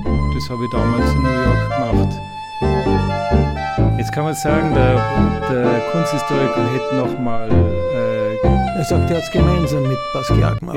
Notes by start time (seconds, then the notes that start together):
0.04 D2 D3 A3 C4 F4 C6
0.51 C6
0.74 A1 D3 A3 C4 F4 A#4 D5
0.97 D2 D3 A3 C4 F4 A4 C5
1.24 C5 E5
1.45 A1 D3 A3 C4 F4
1.70 D5 F5
1.92 G1 D3 G3 A#3 D4 G4 A5
2.61 D2 D3 G3 A#3 D4 G4 C5 E5
2.85 G1 D3 G3 A#3 D4 G4 A#4 D5
3.09 D5 F5
3.31 D2 D3 G3 A#3 D4 G4
3.56 E5 G5
3.77 A1 E3 G3 C#4 E4 G5
4.47 E1 E3 G3 C#4 E4 G4 A#4
4.70 A1 E3 G3 C#4 E4 A4
4.96 A4 C#5
5.16 E1 E3 G3 C#4 E4
5.41 A4 C#5
5.63 D3 A3 C4 F4 A4 D5 F5
6.32 D3 A3 C4 F4
6.56 D3 A3 C4 F4 A5
7.03 D3 A3 C4 F4 F5
7.50 F2 C3 F3 A3 C4 F4 C5
8.43 C2 C3 F3 A3 C4 F4 G5
8.67 F5
8.90 F2 C3 F3 A3 C4 F4
9.14 E5
9.37 D2 D3 A3 D4 F4 D5
9.63 C5
9.85 D5
10.29 A1 D3 A3 D4 F4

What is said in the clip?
das habe ich damals in New York gemacht. Jetzt kann man sagen, der, der Kunsthistoriker hätte nochmal. Äh, er sagt, er hat es gemeinsam mit Basquiat gemacht.